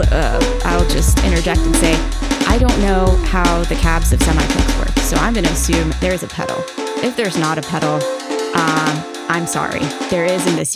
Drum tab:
RD |x-x-x-x-x-x-x---|x-xxx-x-xxx-x-x-|x-x-x-x-x-x-x-xx|xx-xx-x-xx-xx-x-|
HH |--------------o-|----------------|----------------|----------------|
SD |----o--o-o--oo--|--ooo--oooo-oo--|----o--o----oooo|oo--o-o--o--o--o|
BD |o----------o----|-----------o----|o----------o----|----------------|

RD |x-x-x-x-x-x-x---|x-x-x-x-x-xxxxx-|x-x-x-x-x-x-x-x-|
HH |--------------o-|----------------|----------------|
SD |-------o-o---o--|--o----o--oooo--|-------o-o---oo-|
BD |----------------|----------------|----------------|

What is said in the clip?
uh, I'll just interject and say I don't know how the cabs of semi trucks work. So I'm going to assume there's a pedal. If there's not a pedal, um, I'm sorry. There is in this